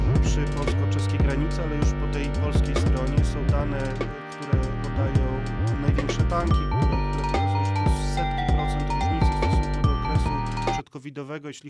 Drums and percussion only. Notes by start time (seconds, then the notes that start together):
0.15 kick, closed hi-hat
0.47 closed hi-hat
0.52 closed hi-hat
0.57 closed hi-hat
0.62 closed hi-hat
0.67 snare, closed hi-hat
0.99 closed hi-hat
1.09 closed hi-hat
1.20 kick
1.30 closed hi-hat
1.51 closed hi-hat
1.82 kick, closed hi-hat
2.13 closed hi-hat
2.24 closed hi-hat
2.34 closed hi-hat
2.55 kick
2.65 closed hi-hat
2.76 snare
2.86 kick, closed hi-hat
2.97 closed hi-hat
3.07 closed hi-hat
3.17 kick, closed hi-hat
3.49 kick, closed hi-hat
3.80 closed hi-hat
3.85 closed hi-hat
3.90 closed hi-hat
3.96 closed hi-hat
4.01 snare, closed hi-hat
4.32 closed hi-hat
4.42 closed hi-hat
4.53 kick
4.63 closed hi-hat
4.84 closed hi-hat
5.15 kick, closed hi-hat
5.46 closed hi-hat
5.67 closed hi-hat
5.88 kick
5.99 cross-stick, snare, closed hi-hat
6.09 snare
6.19 kick, closed hi-hat
6.30 open hi-hat
6.40 closed hi-hat
6.47 kick, closed hi-hat
6.54 closed hi-hat
6.82 kick, closed hi-hat
7.13 closed hi-hat
7.18 closed hi-hat
7.24 closed hi-hat
7.29 closed hi-hat
7.34 snare, closed hi-hat
7.65 closed hi-hat
7.76 closed hi-hat
7.86 kick
7.96 closed hi-hat
8.17 closed hi-hat
8.49 kick, closed hi-hat
8.80 closed hi-hat
8.90 closed hi-hat
9.01 closed hi-hat
9.22 kick
9.32 closed hi-hat
9.42 snare
9.53 kick, closed hi-hat
9.63 closed hi-hat
9.74 closed hi-hat
9.84 kick, closed hi-hat
10.15 kick, closed hi-hat
10.47 closed hi-hat
10.52 closed hi-hat
10.57 closed hi-hat
10.62 closed hi-hat
10.67 snare, closed hi-hat